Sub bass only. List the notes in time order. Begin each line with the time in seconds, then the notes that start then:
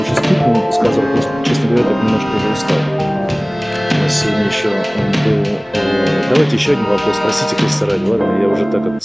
0.09 F1
0.84 A#1
1.16 G#1
1.76 C2
2.08 A#1
3.00 C2
3.29 D1
4.39 F1
4.98 F1
5.74 A#1
6.05 G#1
6.66 C2
6.97 A#1
7.88 C2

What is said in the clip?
очень спутно сказал, потому что, честно говоря, так немножко уже устал. У нас сегодня еще был... Давайте еще один вопрос. Простите, Креста ради, ладно? Я уже так как-то